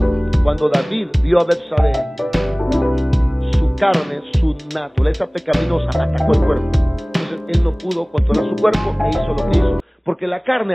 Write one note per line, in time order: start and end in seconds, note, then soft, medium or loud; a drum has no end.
0.00 0.54 E1 medium
0.00 2.66 A3 medium
0.00 2.68 D4 medium
0.00 1.51 F#4 medium
0.00 1.53 G4 medium
0.00 1.55 B4 medium
0.33 kick medium
0.33 closed hi-hat medium
0.58 closed hi-hat soft
0.74 snare loud
0.74 closed hi-hat medium
1.14 kick medium
1.14 closed hi-hat medium
1.40 closed hi-hat soft
1.51 closed hi-hat medium
1.78 1.93 E5 medium
1.78 1.93 G5 medium
1.78 kick medium
1.94 2.17 E5 medium
1.94 closed hi-hat medium
2.18 2.33 B4 medium
2.18 2.33 D5 medium
2.18 closed hi-hat soft
2.33 2.71 G1 medium
2.33 2.58 G4 medium
2.33 2.57 B4 medium
2.33 snare loud
2.33 closed hi-hat medium
2.59 2.97 F#4 medium
2.59 2.97 A4 medium
2.67 5.86 C4 medium
2.67 5.88 D4 medium
2.72 3.74 C2 medium
2.72 5.90 E4 medium
2.72 closed hi-hat medium
2.78 5.92 G4 medium
2.78 5.53 B4 medium
2.98 closed hi-hat soft
3.13 kick loud
3.13 closed hi-hat medium
3.53 kick medium
3.53 closed hi-hat medium
3.78 closed hi-hat soft
3.94 snare loud
3.94 closed hi-hat loud
4.34 kick medium
4.34 closed hi-hat medium
4.59 closed hi-hat soft
4.71 closed hi-hat medium
4.98 kick medium
5.14 closed hi-hat medium
5.38 closed hi-hat soft
5.53 5.91 B1 medium
5.53 5.92 B4 medium
5.53 5.92 D5 medium
5.53 snare loud
5.53 closed hi-hat medium
5.92 6.31 D#2 loud
5.92 6.18 C5 medium
5.92 6.18 E5 medium
5.92 closed hi-hat medium
6.18 6.57 E5 medium
6.18 6.57 G5 medium
6.18 closed hi-hat soft
6.27 8.26 G#3 medium
6.27 8.28 D4 medium
6.33 6.94 E1 loud
6.33 8.30 E4 medium
6.33 kick medium
6.33 closed hi-hat medium
6.38 8.32 G4 medium
6.38 8.34 C5 medium
6.74 kick medium
6.74 closed hi-hat medium
6.98 closed hi-hat soft
7.14 snare loud
7.14 closed hi-hat loud
7.54 kick medium
7.54 closed hi-hat medium
7.80 closed hi-hat soft
7.91 closed hi-hat medium
8.18 kick medium
8.31 9.52 G#3 medium
8.31 9.49 D4 medium
8.31 9.53 E4 soft
8.31 closed hi-hat medium
8.36 9.55 G4 soft
8.36 8.76 C5 medium
8.58 closed hi-hat soft
8.73 9.11 G1 loud
8.73 8.98 G#5 medium
8.73 8.97 C6 medium
8.73 snare loud
8.73 closed hi-hat medium
9.00 9.14 E5 medium
9.00 9.13 G#5 medium
9.12 9.51 D#1 medium
9.12 9.38 C5 medium
9.12 9.38 E5 medium
9.12 closed hi-hat medium
9.38 9.77 A#4 medium
9.38 9.77 D5 medium
9.38 closed hi-hat soft
9.47 9.80 G3 medium
9.47 9.80 D4 medium
9.53 9.80 E1 loud
9.53 9.80 E4 medium
9.53 kick loud
9.53 closed hi-hat medium
9.58 9.80 F#4 medium
9.62 9.80 B4 medium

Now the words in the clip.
cuando David vio a Betsabé, su carne, su naturaleza pecaminosa atacó el cuerpo. Entonces él no pudo controlar su cuerpo e hizo lo que hizo, porque la carne